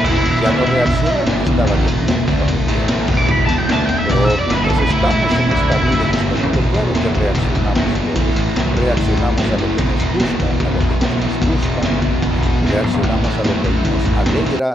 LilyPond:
<<
  \new Staff \with { instrumentName = "Lead electric guitar" } { \time 4/4 \key e \minor \tempo 4 = 148 e'2. r4 | r2. \tuplet 3/2 { r4 d'''8 } | \tuplet 3/2 { b''8 a''8 g''8 a''8 g''8 e''8 d''8 e''8 d''8 b'8 a'8 b'8 } | e'2. r4 |
r1 | r1 | r1 | r1 |
r1 | }
  \new Staff \with { instrumentName = "Distorted electric guitar" } { \clef bass \time 4/4 \key e \minor <e, b, e>8 <e, b,>8 <d a d'>8 <e, b,>8 <e, b,>8 r8 <g, d g>8 <e, b, e>8 | <a, e a>8 <e, b,>8 <e, b,>8 <d a d'>8 <e, b,>8 <a, e a>4 <e, b, e>8 | <e, b, e>8 <e, b,>8 <d a d'>8 <e, b,>8 <e, b,>8 r8 <g, d g>8 <e, b, e>8 | <a, e a>8 <e, b,>8 <e, b,>8 <d a d'>8 <e, b, e>8 <g, d g>4 <a, e a>8 |
<e, b,>4 <e, cis>8 <e, b,>8 <e, b,>4 <e, cis>8 <e, b,>8 | <a, e>4 <a, fis>8 <a, e>8 <a, e>4 <a, fis>8 <a, e>8 | <e, b,>4 <e, cis>8 <e, b,>8 <e, b,>4 <e, cis>8 <e, b,>8 | <e, b,>4 <e, cis>8 <e, b,>8 <e, b,>4 <e, cis>8 <e, b,>8 |
<a, e>4 <a, fis>8 <a, e>8 <a, e>4 <a, fis>8 <a, e>8 | }
  \new Staff \with { instrumentName = "Picked electric bass" } { \clef bass \time 4/4 \key e \minor e,,8 e,,8 d,8 e,,8 e,,8 r8 g,,8 e,,8 | a,,8 e,,8 e,,8 d,8 e,,8 a,,4 e,,8 | e,,8 e,,8 d,8 e,,8 e,,8 r8 g,,8 e,,8 | a,,8 e,,8 e,,8 d,8 e,,8 g,,4 a,,8 |
e,,8 e,,8 e,,8 e,,8 b,,8 e,,8 g,,4 | a,,8 a,,8 c,4 a,,4 a,,8 fis,,8 | e,,8 e,,8 e,,8 e,,8 b,,8 e,,8 b,,4 | e,,8 e,,8 g,,4 e,,4 e,,8 e,,8 |
a,,8 a,,8 a,,8 a,,8 e,8 a,,8 e,,4 | }
  \new DrumStaff \with { instrumentName = "Drums" } \drummode { \time 4/4 <cymc bd cymr>8 cymr8 <cymr sn>8 cymr8 <bd cymr>8 cymr8 <cymr sn>8 <bd cymr>8 | <bd cymr>8 cymr8 <cymr sn>8 <bd cymr>8 <bd cymr>8 cymr8 <cymr sn>8 <cymc bd>8 | bd8 cymr8 <cymr sn>8 cymr8 <bd cymr>8 cymr8 <cymr sn>8 <bd cymr>8 | <bd cymr>8 cymr8 <cymr sn>8 <bd cymr>8 <bd cymr>8 cymr8 <cymr sn>8 sn16 tomfh16 |
<bd cymr>8 cymr8 <cymr sn>8 <bd cymr>8 <bd cymr>8 <bd cymr>8 <cymr sn>8 cymr8 | <bd cymr>8 cymr8 <cymr sn>8 <bd cymr>8 <bd cymr>8 <bd cymr>8 <cymr sn>8 cymr8 | <bd cymr>8 cymr8 <cymr sn>8 <bd cymr>8 <bd cymr>8 <bd cymr>8 <cymr sn>8 cymr8 | <bd cymr>8 cymr8 <cymr sn>8 <bd cymr>8 <bd cymr>8 <bd cymr>8 sn8 toml16 tomfh16 |
<bd cymr>8 cymr8 <cymr sn>8 <bd cymr>8 <bd cymr>8 <bd cymr>8 <cymr sn>8 cymr8 | }
>>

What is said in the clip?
ya no reacciona el que está varios metros bajo tierra. Pero mientras estamos en esta vida, en este mundo, claro que reaccionamos todos. Reaccionamos a lo que nos gusta, a lo que nos disgusta. Reaccionamos a lo que nos alegra,